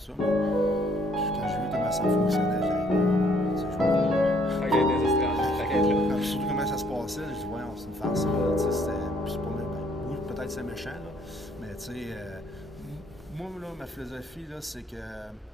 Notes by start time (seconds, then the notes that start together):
0.19 G#1 D#3 G#3 G#4 C#5
0.52 B4
1.14 G#5
1.43 F#5
1.73 E5
2.02 B1 D#3 G#3 G#4 D#5
2.33 F#5
2.62 E5
2.90 B1 D#3 G#3 G#4 D#5
3.79 C#2 E3 C#4 A#4 E5
4.11 C#5
4.71 D#2 D#3 C#4 G4 A#5
5.05 G#5
5.39 G5
5.72 G#2 D#3 B3 G#4 G#5
8.04 G#1
8.15 D#2
8.25 G#3
8.36 B3
8.47 D#4
8.58 G#4